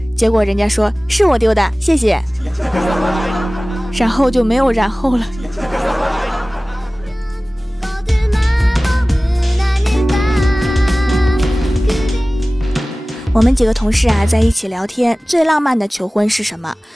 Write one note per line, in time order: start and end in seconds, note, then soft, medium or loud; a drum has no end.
0.00 2.73 B1 medium
0.00 2.71 B3 medium
0.00 2.72 D4 medium
0.00 2.73 F#4 medium
2.73 8.06 D#1 medium
2.73 8.04 F#3 medium
2.73 8.05 D#4 medium
2.78 8.06 F4 medium
8.09 10.57 B1 loud
8.09 kick loud
8.09 closed hi-hat medium
8.42 closed hi-hat medium
8.60 kick medium
8.75 snare loud
8.75 closed hi-hat medium
9.09 kick medium
9.09 closed hi-hat medium
9.43 open hi-hat medium
9.76 closed hi-hat medium
9.92 11.04 B3 medium
9.92 11.06 D4 medium
9.96 11.07 F#4 medium
10.09 snare loud
10.09 closed hi-hat medium
10.28 snare medium
10.43 kick medium
10.43 closed hi-hat medium
10.61 snare soft
10.76 11.29 B1 loud
10.76 kick loud
10.76 closed hi-hat medium
11.07 13.40 B3 medium
11.07 13.41 D4 medium
11.07 closed hi-hat medium
11.12 13.42 F#4 medium
11.27 12.73 F#1 medium
11.27 kick medium
11.42 snare loud
11.42 closed hi-hat medium
11.61 snare medium
11.76 kick medium
11.76 closed hi-hat medium
11.94 snare soft
12.09 closed hi-hat medium
12.42 closed hi-hat medium
12.61 snare soft
12.75 snare loud
12.75 closed hi-hat medium
13.08 snare soft
13.08 closed hi-hat medium
13.27 kick medium
13.41 13.95 D#1 loud
13.41 kick loud
13.41 closed hi-hat medium
13.75 closed hi-hat medium
13.94 14.52 D#2 medium
13.94 kick medium
14.09 snare loud
14.09 closed hi-hat medium
14.42 kick medium
14.42 closed hi-hat medium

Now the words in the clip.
结果人家说是我丢的，谢谢。然后就没有然后了。我们几个同事啊在一起聊天，最浪漫的求婚是什么？